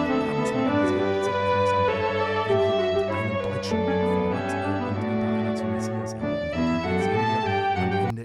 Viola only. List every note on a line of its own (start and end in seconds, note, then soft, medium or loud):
0.08 0.16 C4 medium
0.37 0.52 B3 medium
0.53 0.69 C4 medium
0.68 0.85 D4 medium
0.84 0.99 F#4 medium
0.97 1.28 G4 medium
1.27 1.89 B4 medium
1.88 2.50 A4 medium
2.49 2.78 G4 medium
2.78 2.85 F#4 medium
2.95 3.01 G4 medium
3.09 3.17 E4 medium
3.71 3.77 A3 medium
3.87 3.93 C#4 medium
4.02 4.34 B3 medium
4.32 4.65 C#4 medium
4.63 4.79 D4 medium
4.80 4.86 B3 medium
4.95 5.88 A3 medium
6.22 6.30 D4 medium
6.53 6.85 E4 medium
6.84 7.00 F#4 medium
6.98 7.15 G4 medium
7.13 7.45 A4 medium
7.43 7.74 G4 medium
7.75 7.91 F#4 medium
7.90 8.06 G4 medium
8.04 8.10 F#4 medium